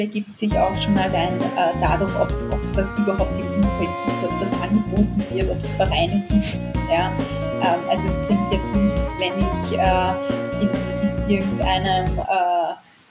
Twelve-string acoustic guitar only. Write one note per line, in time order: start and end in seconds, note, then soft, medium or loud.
0.52 0.70 C4 medium
0.75 1.11 C#4 medium
1.19 1.37 D#4 medium
1.41 1.59 C#4 medium
1.63 2.00 F4 medium
2.08 2.44 C#4 medium
2.52 2.88 G#4 medium
2.96 3.15 F4 medium
3.19 3.37 D#4 medium
3.41 3.59 C#4 medium
3.63 3.81 C4 medium
3.85 4.22 C#4 medium
4.30 4.48 D#4 medium
4.52 4.70 C#4 medium
4.74 5.11 F4 medium
5.19 5.55 C#4 medium
5.63 6.00 G#4 medium
6.08 6.26 F4 medium
6.30 6.48 D#4 medium
6.52 6.71 C#4 medium
6.74 6.93 C4 medium
6.97 7.33 C#4 medium
7.42 7.60 D#4 medium
7.64 7.82 C#4 medium
7.86 8.22 F4 medium
8.30 8.67 C#4 medium
8.75 9.11 G#4 medium
9.19 9.37 F4 medium
9.41 9.59 D#4 medium
9.64 9.82 C#4 medium
9.86 10.04 C4 medium
10.08 10.44 C#4 medium
10.52 10.70 D#4 medium
10.74 10.92 C#4 medium
10.96 11.33 F4 medium
11.41 11.77 C#4 medium
11.85 12.21 G#4 medium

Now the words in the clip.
ergibt sich auch schon allein äh, dadurch, ob es das überhaupt im Umfeld gibt, ob das angeboten wird, ob es Vereine gibt. Ja? Ähm, also es bringt jetzt nichts, wenn ich äh, in, in irgendeinem äh,